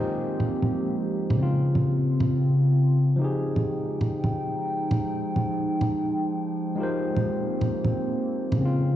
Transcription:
0, 0, Header, 1, 4, 480
1, 0, Start_track
1, 0, Key_signature, -4, "minor"
1, 0, Tempo, 451128
1, 1480, Time_signature, 4, 2, 24, 8
1, 9527, End_track
2, 0, Start_track
2, 0, Title_t, "Tine electric piano"
2, 0, Program_c, 0, 4
2, 0, Control_c, 0, 64, 127
2, 0, Note_on_c, 0, 56, 66
2, 0, Note_on_c, 0, 63, 56
2, 0, Note_on_c, 0, 65, 61
2, 0, Note_on_c, 0, 67, 58
2, 0, Note_on_c, 0, 70, 58
2, 0, Note_on_c, 0, 72, 70
2, 1432, Note_on_c, 0, 49, 66
2, 1437, Note_off_c, 0, 56, 0
2, 1446, Note_off_c, 0, 63, 0
2, 1453, Note_off_c, 0, 65, 0
2, 1463, Note_off_c, 0, 67, 0
2, 1471, Note_off_c, 0, 70, 0
2, 1473, Note_on_c, 0, 60, 58
2, 1479, Note_off_c, 0, 72, 0
2, 1496, Control_c, 0, 64, 0
2, 1516, Note_on_c, 0, 65, 72
2, 1693, Control_c, 0, 64, 127
2, 3354, Note_off_c, 0, 49, 0
2, 3363, Note_on_c, 0, 53, 66
2, 3374, Note_off_c, 0, 60, 0
2, 3393, Note_on_c, 0, 63, 61
2, 3396, Note_off_c, 0, 65, 0
2, 3414, Control_c, 0, 64, 0
2, 3421, Note_on_c, 0, 67, 62
2, 3450, Note_on_c, 0, 68, 70
2, 3583, Control_c, 0, 64, 127
2, 7188, Note_on_c, 0, 56, 65
2, 7189, Note_off_c, 0, 63, 0
2, 7200, Note_off_c, 0, 53, 0
2, 7202, Note_on_c, 0, 63, 61
2, 7216, Note_on_c, 0, 65, 60
2, 7225, Note_off_c, 0, 67, 0
2, 7237, Note_on_c, 0, 67, 62
2, 7243, Note_off_c, 0, 68, 0
2, 7253, Note_on_c, 0, 70, 58
2, 7254, Control_c, 0, 64, 0
2, 7270, Note_on_c, 0, 72, 75
2, 7423, Control_c, 0, 64, 127
2, 9112, Note_off_c, 0, 56, 0
2, 9118, Note_on_c, 0, 49, 67
2, 9119, Note_off_c, 0, 63, 0
2, 9126, Note_off_c, 0, 65, 0
2, 9137, Note_off_c, 0, 67, 0
2, 9144, Note_off_c, 0, 70, 0
2, 9153, Note_off_c, 0, 72, 0
2, 9161, Note_on_c, 0, 60, 61
2, 9174, Control_c, 0, 64, 0
2, 9207, Note_on_c, 0, 65, 73
2, 9330, Control_c, 0, 64, 127
2, 9527, Note_off_c, 0, 49, 0
2, 9527, Note_off_c, 0, 60, 0
2, 9527, Note_off_c, 0, 65, 0
2, 9527, End_track
3, 0, Start_track
3, 0, Title_t, "Ambient pad"
3, 0, Program_c, 1, 92
3, 0, Note_on_c, 1, 53, 75
3, 0, Note_on_c, 1, 56, 68
3, 0, Note_on_c, 1, 58, 69
3, 0, Note_on_c, 1, 60, 68
3, 0, Note_on_c, 1, 67, 84
3, 1454, Note_off_c, 1, 60, 0
3, 1463, Note_off_c, 1, 53, 0
3, 1463, Note_off_c, 1, 56, 0
3, 1463, Note_off_c, 1, 67, 0
3, 1464, Note_off_c, 1, 58, 0
3, 1466, Note_on_c, 1, 49, 75
3, 1467, Note_on_c, 1, 60, 68
3, 1468, Note_on_c, 1, 65, 79
3, 3374, Note_off_c, 1, 49, 0
3, 3374, Note_off_c, 1, 60, 0
3, 3375, Note_off_c, 1, 65, 0
3, 3401, Note_on_c, 1, 53, 76
3, 3403, Note_on_c, 1, 56, 70
3, 3404, Note_on_c, 1, 79, 85
3, 3407, Note_on_c, 1, 63, 71
3, 7205, Note_off_c, 1, 63, 0
3, 7226, Note_on_c, 1, 60, 68
3, 7230, Note_on_c, 1, 58, 71
3, 9118, Note_off_c, 1, 53, 0
3, 9119, Note_off_c, 1, 56, 0
3, 9120, Note_off_c, 1, 79, 0
3, 9136, Note_off_c, 1, 58, 0
3, 9149, Note_on_c, 1, 49, 77
3, 9156, Note_on_c, 1, 65, 84
3, 9527, Note_off_c, 1, 49, 0
3, 9527, Note_off_c, 1, 60, 0
3, 9527, Note_off_c, 1, 65, 0
3, 9527, End_track
4, 0, Start_track
4, 0, Title_t, "Drums"
4, 424, Note_on_c, 9, 61, 46
4, 531, Note_off_c, 9, 61, 0
4, 664, Note_on_c, 9, 61, 45
4, 770, Note_off_c, 9, 61, 0
4, 1385, Note_on_c, 9, 61, 60
4, 1492, Note_off_c, 9, 61, 0
4, 1864, Note_on_c, 9, 61, 44
4, 1970, Note_off_c, 9, 61, 0
4, 2343, Note_on_c, 9, 61, 46
4, 2450, Note_off_c, 9, 61, 0
4, 3790, Note_on_c, 9, 61, 43
4, 3896, Note_off_c, 9, 61, 0
4, 4266, Note_on_c, 9, 61, 42
4, 4372, Note_off_c, 9, 61, 0
4, 4509, Note_on_c, 9, 61, 44
4, 4615, Note_off_c, 9, 61, 0
4, 5224, Note_on_c, 9, 61, 54
4, 5330, Note_off_c, 9, 61, 0
4, 5703, Note_on_c, 9, 61, 42
4, 5809, Note_off_c, 9, 61, 0
4, 6182, Note_on_c, 9, 61, 42
4, 6289, Note_off_c, 9, 61, 0
4, 7623, Note_on_c, 9, 61, 42
4, 7729, Note_off_c, 9, 61, 0
4, 8100, Note_on_c, 9, 61, 44
4, 8206, Note_off_c, 9, 61, 0
4, 8347, Note_on_c, 9, 61, 43
4, 8453, Note_off_c, 9, 61, 0
4, 9065, Note_on_c, 9, 61, 54
4, 9171, Note_off_c, 9, 61, 0
4, 9527, End_track
0, 0, End_of_file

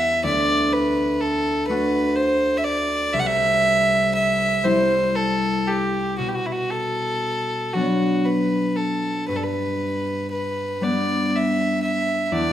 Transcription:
0, 0, Header, 1, 3, 480
1, 0, Start_track
1, 0, Tempo, 981997
1, 109, Time_signature, 6, 3, 24, 8
1, 2027, Tempo, 1027397
1, 4907, Tempo, 1001669
1, 5965, End_track
2, 0, Start_track
2, 0, Title_t, "Fiddle"
2, 0, Program_c, 0, 110
2, 0, Note_on_c, 0, 76, 63
2, 116, Note_off_c, 0, 76, 0
2, 121, Note_on_c, 0, 74, 69
2, 357, Note_on_c, 0, 71, 61
2, 365, Note_off_c, 0, 74, 0
2, 591, Note_on_c, 0, 69, 65
2, 598, Note_off_c, 0, 71, 0
2, 816, Note_off_c, 0, 69, 0
2, 819, Note_on_c, 0, 71, 67
2, 1055, Note_on_c, 0, 72, 71
2, 1062, Note_off_c, 0, 71, 0
2, 1259, Note_on_c, 0, 76, 52
2, 1266, Note_off_c, 0, 72, 0
2, 1292, Note_on_c, 0, 74, 69
2, 1299, Note_off_c, 0, 76, 0
2, 1532, Note_on_c, 0, 76, 73
2, 1539, Note_off_c, 0, 74, 0
2, 1561, Note_on_c, 0, 78, 64
2, 1568, Note_off_c, 0, 76, 0
2, 1592, Note_on_c, 0, 76, 79
2, 1599, Note_off_c, 0, 78, 0
2, 2020, Note_off_c, 0, 76, 0
2, 2028, Note_on_c, 0, 76, 75
2, 2259, Note_on_c, 0, 72, 71
2, 2266, Note_off_c, 0, 76, 0
2, 2501, Note_on_c, 0, 69, 65
2, 2508, Note_off_c, 0, 72, 0
2, 2740, Note_on_c, 0, 67, 56
2, 2747, Note_off_c, 0, 69, 0
2, 2976, Note_off_c, 0, 67, 0
2, 2978, Note_on_c, 0, 66, 56
2, 3027, Note_on_c, 0, 67, 39
2, 3034, Note_off_c, 0, 66, 0
2, 3058, Note_on_c, 0, 66, 61
2, 3065, Note_off_c, 0, 67, 0
2, 3110, Note_on_c, 0, 64, 38
2, 3117, Note_off_c, 0, 66, 0
2, 3138, Note_on_c, 0, 66, 56
2, 3145, Note_off_c, 0, 64, 0
2, 3222, Note_on_c, 0, 69, 64
2, 3229, Note_off_c, 0, 66, 0
2, 3703, Note_on_c, 0, 66, 52
2, 3710, Note_off_c, 0, 69, 0
2, 3943, Note_on_c, 0, 71, 50
2, 3950, Note_off_c, 0, 66, 0
2, 4184, Note_on_c, 0, 69, 45
2, 4191, Note_off_c, 0, 71, 0
2, 4424, Note_off_c, 0, 69, 0
2, 4426, Note_on_c, 0, 71, 50
2, 4464, Note_on_c, 0, 69, 41
2, 4471, Note_off_c, 0, 71, 0
2, 4496, Note_on_c, 0, 71, 52
2, 4503, Note_off_c, 0, 69, 0
2, 4906, Note_off_c, 0, 71, 0
2, 4909, Note_on_c, 0, 71, 51
2, 5157, Note_on_c, 0, 74, 56
2, 5164, Note_off_c, 0, 71, 0
2, 5407, Note_on_c, 0, 76, 55
2, 5414, Note_off_c, 0, 74, 0
2, 5632, Note_off_c, 0, 76, 0
2, 5635, Note_on_c, 0, 76, 53
2, 5840, Note_off_c, 0, 76, 0
2, 5840, Note_on_c, 0, 76, 39
2, 5870, Note_on_c, 0, 74, 62
2, 5877, Note_off_c, 0, 76, 0
2, 5965, Note_off_c, 0, 74, 0
2, 5965, End_track
3, 0, Start_track
3, 0, Title_t, "Harp"
3, 0, Program_c, 1, 46
3, 0, Note_on_c, 1, 40, 41
3, 0, Note_on_c, 1, 59, 32
3, 0, Note_on_c, 1, 64, 31
3, 0, Note_on_c, 1, 67, 35
3, 116, Note_on_c, 1, 38, 44
3, 133, Note_off_c, 1, 40, 0
3, 530, Note_off_c, 1, 67, 0
3, 653, Note_off_c, 1, 64, 0
3, 827, Note_on_c, 1, 57, 36
3, 829, Note_on_c, 1, 62, 31
3, 831, Note_on_c, 1, 66, 39
3, 890, Note_off_c, 1, 59, 0
3, 1533, Note_on_c, 1, 36, 49
3, 1561, Note_off_c, 1, 38, 0
3, 2022, Note_off_c, 1, 66, 0
3, 2190, Note_off_c, 1, 62, 0
3, 2256, Note_on_c, 1, 55, 38
3, 2261, Note_on_c, 1, 64, 39
3, 2264, Note_on_c, 1, 60, 33
3, 2435, Note_off_c, 1, 57, 0
3, 2980, Note_on_c, 1, 47, 43
3, 3004, Note_off_c, 1, 36, 0
3, 3004, Note_off_c, 1, 55, 0
3, 3008, Note_off_c, 1, 60, 0
3, 3481, Note_off_c, 1, 64, 0
3, 3709, Note_on_c, 1, 54, 29
3, 3711, Note_on_c, 1, 59, 26
3, 3712, Note_on_c, 1, 62, 32
3, 4428, Note_on_c, 1, 43, 35
3, 4450, Note_off_c, 1, 47, 0
3, 4450, Note_off_c, 1, 54, 0
3, 5023, Note_off_c, 1, 62, 0
3, 5147, Note_on_c, 1, 55, 28
3, 5150, Note_off_c, 1, 59, 0
3, 5152, Note_on_c, 1, 59, 26
3, 5154, Note_on_c, 1, 62, 31
3, 5868, Note_on_c, 1, 40, 40
3, 5893, Note_off_c, 1, 43, 0
3, 5893, Note_off_c, 1, 55, 0
3, 5965, Note_off_c, 1, 40, 0
3, 5965, Note_off_c, 1, 59, 0
3, 5965, Note_off_c, 1, 62, 0
3, 5965, End_track
0, 0, End_of_file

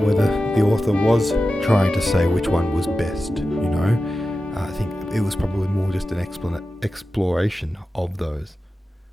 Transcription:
0, 0, Header, 1, 4, 480
1, 0, Start_track
1, 0, Key_signature, 2, "major"
1, 0, Tempo, 381679
1, 1157, Time_signature, 3, 2, 24, 8
1, 3088, Tempo, 412088
1, 10668, End_track
2, 0, Start_track
2, 0, Title_t, "Violin"
2, 0, Program_c, 0, 40
2, 0, Note_on_c, 0, 69, 56
2, 224, Note_on_c, 0, 67, 53
2, 243, Note_off_c, 0, 69, 0
2, 928, Note_off_c, 0, 67, 0
2, 1168, Note_on_c, 0, 67, 70
2, 1411, Note_on_c, 0, 69, 62
2, 1430, Note_off_c, 0, 67, 0
2, 1638, Note_off_c, 0, 69, 0
2, 1650, Note_on_c, 0, 71, 59
2, 1873, Note_on_c, 0, 73, 59
2, 1891, Note_off_c, 0, 71, 0
2, 2117, Note_on_c, 0, 74, 63
2, 2136, Note_off_c, 0, 73, 0
2, 2362, Note_on_c, 0, 73, 56
2, 2381, Note_off_c, 0, 74, 0
2, 2594, Note_on_c, 0, 71, 66
2, 2613, Note_off_c, 0, 73, 0
2, 2859, Note_on_c, 0, 69, 53
2, 2878, Note_off_c, 0, 71, 0
2, 3098, Note_off_c, 0, 69, 0
2, 3107, Note_on_c, 0, 67, 39
2, 3812, Note_off_c, 0, 67, 0
2, 4069, Note_on_c, 0, 62, 37
2, 7828, Note_off_c, 0, 62, 0
2, 10668, End_track
3, 0, Start_track
3, 0, Title_t, "Grand piano"
3, 0, Program_c, 1, 0
3, 0, Control_c, 1, 64, 127
3, 0, Note_on_c, 1, 38, 46
3, 193, Note_off_c, 1, 38, 0
3, 218, Note_on_c, 1, 59, 33
3, 227, Note_on_c, 1, 74, 40
3, 228, Note_on_c, 1, 67, 33
3, 639, Note_off_c, 1, 59, 0
3, 644, Note_off_c, 1, 74, 0
3, 645, Note_off_c, 1, 67, 0
3, 697, Note_on_c, 1, 59, 36
3, 700, Note_on_c, 1, 67, 37
3, 706, Note_on_c, 1, 74, 38
3, 1119, Note_off_c, 1, 59, 0
3, 1121, Note_off_c, 1, 67, 0
3, 1124, Note_off_c, 1, 74, 0
3, 1167, Note_on_c, 1, 38, 44
3, 1180, Control_c, 1, 64, 0
3, 1361, Control_c, 1, 64, 127
3, 1621, Note_off_c, 1, 38, 0
3, 1633, Note_on_c, 1, 59, 33
3, 1640, Note_on_c, 1, 67, 34
3, 1640, Note_on_c, 1, 74, 36
3, 2058, Note_off_c, 1, 59, 0
3, 2062, Note_off_c, 1, 67, 0
3, 2062, Note_off_c, 1, 74, 0
3, 2105, Note_on_c, 1, 59, 37
3, 2111, Note_on_c, 1, 67, 32
3, 2114, Note_on_c, 1, 74, 36
3, 2543, Note_off_c, 1, 59, 0
3, 2546, Note_off_c, 1, 67, 0
3, 2548, Note_off_c, 1, 74, 0
3, 2590, Note_on_c, 1, 38, 40
3, 2614, Control_c, 1, 64, 0
3, 2844, Control_c, 1, 64, 127
3, 3074, Note_off_c, 1, 38, 0
3, 3095, Note_on_c, 1, 57, 26
3, 3100, Note_on_c, 1, 64, 28
3, 3104, Note_on_c, 1, 73, 29
3, 3523, Note_off_c, 1, 57, 0
3, 3526, Note_off_c, 1, 64, 0
3, 3528, Note_off_c, 1, 73, 0
3, 3562, Note_on_c, 1, 57, 25
3, 3569, Note_on_c, 1, 64, 27
3, 3576, Note_on_c, 1, 73, 30
3, 4018, Note_off_c, 1, 57, 0
3, 4021, Note_off_c, 1, 64, 0
3, 4025, Note_off_c, 1, 73, 0
3, 4062, Note_on_c, 1, 38, 25
3, 4092, Control_c, 1, 64, 0
3, 4143, Note_on_c, 1, 50, 26
3, 4226, Note_on_c, 1, 57, 27
3, 4284, Control_c, 1, 64, 127
3, 4308, Note_on_c, 1, 66, 24
3, 4389, Note_on_c, 1, 74, 26
3, 4468, Note_on_c, 1, 78, 26
3, 6964, Control_c, 1, 64, 0
3, 8639, Note_off_c, 1, 38, 0
3, 8680, Note_off_c, 1, 50, 0
3, 8721, Note_off_c, 1, 57, 0
3, 8762, Note_off_c, 1, 66, 0
3, 8803, Note_off_c, 1, 74, 0
3, 8842, Note_off_c, 1, 78, 0
3, 10668, End_track
4, 0, Start_track
4, 0, Title_t, "Viola"
4, 0, Program_c, 2, 41
4, 206, Note_on_c, 2, 59, 44
4, 557, Note_off_c, 2, 59, 0
4, 682, Note_on_c, 2, 59, 46
4, 1036, Note_off_c, 2, 59, 0
4, 1639, Note_on_c, 2, 59, 46
4, 1986, Note_off_c, 2, 59, 0
4, 2108, Note_on_c, 2, 59, 43
4, 2467, Note_off_c, 2, 59, 0
4, 3095, Note_on_c, 2, 61, 35
4, 3446, Note_off_c, 2, 61, 0
4, 3565, Note_on_c, 2, 61, 33
4, 3940, Note_off_c, 2, 61, 0
4, 4064, Note_on_c, 2, 54, 33
4, 7825, Note_off_c, 2, 54, 0
4, 10668, End_track
0, 0, End_of_file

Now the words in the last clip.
whether the author was trying to say which one was best, you know. Uh, I think it was probably more just an explan- exploration of those,